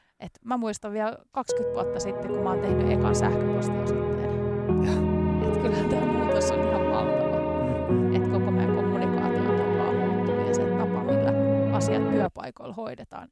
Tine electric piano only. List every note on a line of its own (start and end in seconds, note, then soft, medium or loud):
1.49 2.32 B4 medium
2.29 2.67 G#4 medium
2.69 3.86 E2 soft
2.69 3.86 B2 soft
2.69 3.87 G#3 soft
2.69 3.11 F#4 medium
3.09 3.86 G#4 medium
3.89 4.46 G#4 medium
4.69 7.86 E2 soft
4.69 7.86 E3 soft
4.69 7.86 G#3 soft
4.69 5.39 F#4 medium
5.42 5.49 A4 medium
5.49 6.32 G#4 medium
6.29 7.06 C#5 medium
7.09 7.66 D#5 medium
7.89 11.06 G#2 soft
7.89 11.06 F#3 soft
7.89 11.06 B3 soft
7.89 8.72 F#4 medium
8.69 9.48 G#4 medium
9.49 10.26 G#4 medium
10.29 10.86 B4 medium
11.09 11.63 A2 soft
11.09 11.64 G#3 soft
11.09 11.64 C#4 soft
11.09 11.92 C#5 medium
11.88 12.27 A4 medium